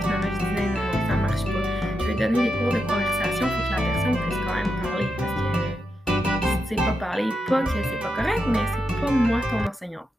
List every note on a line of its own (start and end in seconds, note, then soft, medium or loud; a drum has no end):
0.00 0.51 G1 loud
0.00 0.38 D4 medium
0.04 0.39 G3 medium
0.04 0.39 B3 medium
0.04 0.24 F#4 loud
0.04 0.40 F#4 medium
0.04 high conga loud
0.22 0.40 G4 medium
0.22 high conga medium
0.39 0.57 G3 soft
0.39 0.58 B3 medium
0.39 0.57 F#4 medium
0.39 0.56 F#4 medium
0.39 0.73 G4 medium
0.39 high conga loud
0.39 claves medium
0.57 0.91 C2 medium
0.57 0.75 B3 medium
0.57 0.92 E4 loud
0.57 0.74 F#4 medium
0.76 1.25 A4 loud
0.76 muted nylon-string guitar stroke medium
0.76 claves medium
0.93 1.10 A1 medium
0.93 1.09 E3 medium
0.93 1.10 A3 medium
0.93 1.10 C4 medium
0.93 1.10 E4 medium
0.93 1.27 A4 medium
0.93 low conga loud
1.10 1.94 G1 loud
1.10 1.45 E3 medium
1.10 1.45 A3 medium
1.10 1.46 C4 medium
1.10 1.46 E4 medium
1.10 low conga loud
1.28 1.63 D5 medium
1.28 low conga medium
1.46 1.80 G3 medium
1.46 1.81 B3 medium
1.46 1.82 F#4 medium
1.46 1.97 D5 loud
1.46 high conga soft
1.46 claves medium
1.64 1.99 F#4 medium
1.64 high conga soft
1.81 1.99 G3 soft
1.81 1.99 B3 medium
1.81 1.98 F#4 medium
1.81 high conga loud
1.99 2.49 D2 medium
1.99 2.17 B3 medium
1.99 2.16 F#4 medium
1.99 2.34 D5 medium
1.99 high conga soft
2.17 muted nylon-string guitar stroke medium
2.17 high conga soft
2.17 low conga medium
2.17 claves medium
2.34 2.52 G3 medium
2.34 2.52 C4 medium
2.34 2.52 G4 medium
2.34 2.70 G4 medium
2.34 2.69 D5 loud
2.34 high conga soft
2.52 3.36 G1 loud
2.52 2.87 D3 medium
2.52 2.86 G3 medium
2.52 2.88 C4 medium
2.52 2.88 G4 medium
2.52 high conga soft
2.71 2.80 C5 medium
2.71 2.88 D5 medium
2.71 high conga medium
2.71 claves medium
2.88 3.22 G3 medium
2.88 3.23 B3 medium
2.88 3.23 D4 loud
2.88 3.24 F#4 medium
2.88 3.45 D5 loud
2.88 high conga soft
3.06 high conga soft
3.23 3.41 G3 medium
3.23 3.41 B3 medium
3.23 3.41 F#4 medium
3.23 3.39 F#4 medium
3.23 high conga loud
3.23 claves medium
3.41 3.91 C2 loud
3.41 3.59 B3 medium
3.41 3.76 E4 medium
3.41 3.58 F#4 medium
3.41 3.79 E5 loud
3.59 muted nylon-string guitar stroke medium
3.59 high conga soft
3.59 claves medium
3.76 3.93 E3 medium
3.76 3.93 A3 medium
3.76 3.94 C4 medium
3.76 3.94 E4 medium
3.76 4.12 A4 medium
3.76 4.13 D5 loud
3.76 high conga soft
3.94 4.78 G1 loud
3.94 4.29 E3 medium
3.94 4.29 A3 medium
3.94 4.30 C4 medium
3.94 4.30 E4 medium
3.94 high conga soft
4.13 4.30 C5 loud
4.13 4.47 D5 medium
4.13 high conga medium
4.29 4.64 G3 medium
4.29 4.65 B3 medium
4.29 4.65 F#4 medium
4.29 4.80 B4 loud
4.29 high conga soft
4.29 claves medium
4.48 4.82 F#4 medium
4.48 high conga soft
4.65 4.83 G3 medium
4.65 4.83 B3 medium
4.65 4.82 F#4 medium
4.65 high conga loud
4.83 5.33 D2 loud
4.83 5.01 B3 medium
4.83 5.00 F#4 medium
4.83 5.17 C5 loud
4.83 5.18 D5 medium
5.00 muted nylon-string guitar stroke medium
5.00 high conga soft
5.00 low conga medium
5.00 claves medium
5.18 5.35 G3 medium
5.18 5.36 C4 medium
5.18 5.35 G4 medium
5.18 5.53 G4 medium
5.18 5.69 B4 loud
5.18 high conga soft
5.18 low conga medium
5.35 5.69 G1 loud
5.35 5.71 D3 medium
5.35 5.71 G3 medium
5.35 5.71 C4 medium
5.35 5.72 G4 medium
5.35 high conga soft
5.54 5.71 D5 medium
5.54 high conga medium
5.54 claves medium
6.07 6.20 G1 medium
6.07 6.19 G3 loud
6.07 6.18 B3 loud
6.07 6.18 D4 loud
6.07 6.18 F#4 loud
6.07 6.18 G4 medium
6.07 6.18 B4 medium
6.07 6.16 B4 loud
6.07 high conga loud
6.07 claves loud
6.24 6.38 G1 loud
6.24 6.36 G3 loud
6.24 6.36 B3 loud
6.24 6.36 D4 loud
6.24 6.36 F#4 medium
6.24 6.36 G4 loud
6.24 6.36 B4 loud
6.24 6.34 B4 loud
6.24 high conga loud
6.24 claves loud
6.42 6.55 C2 loud
6.42 6.54 G3 loud
6.42 6.54 A3 loud
6.42 6.54 C4 loud
6.42 6.54 G4 medium
6.42 6.54 A4 medium
6.42 6.54 C5 medium
6.42 6.52 C5 loud
6.42 high conga loud
6.42 claves loud
6.77 6.91 C2 loud
6.77 6.89 G3 loud
6.77 6.89 A3 loud
6.77 6.89 C4 loud
6.77 6.89 G4 loud
6.77 6.89 A4 loud
6.77 6.89 C5 loud
6.77 6.87 C5 loud
6.77 high conga loud
6.77 claves loud
7.13 7.69 B4 loud
7.13 high conga soft
7.13 claves medium
7.30 7.65 F#4 medium
7.30 high conga soft
7.48 high conga loud
7.66 8.15 D2 loud
7.66 8.04 C5 loud
7.66 8.00 D5 medium
7.66 high conga soft
7.83 high conga soft
7.83 low conga medium
7.83 claves medium
8.01 8.35 G4 medium
8.01 8.39 B4 loud
8.01 high conga soft
8.18 9.01 G1 loud
8.18 high conga soft
8.37 8.57 A4 medium
8.37 8.54 D5 medium
8.37 high conga medium
8.37 claves medium
8.54 8.88 D4 medium
8.54 8.75 G4 loud
8.54 high conga soft
8.72 8.90 A4 medium
8.72 high conga soft
8.89 9.06 F#4 medium
8.89 9.27 A4 loud
8.89 high conga loud
8.89 claves medium
9.07 9.40 C2 medium
9.07 9.41 C4 medium
9.24 9.67 C5 loud
9.24 high conga soft
9.24 claves medium
9.42 9.59 A1 medium
9.42 9.67 G4 medium
9.42 high conga soft
9.60 9.67 G1 loud
9.60 high conga soft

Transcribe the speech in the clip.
Finalement, j'ai dit non, non, ça marche pas. Je vais donner des cours de conversation. Il faut que la personne puisse quand même parler parce que si tu sais pas parler, pas que c'est pas correct, mais c'est pas moi ton enseignant.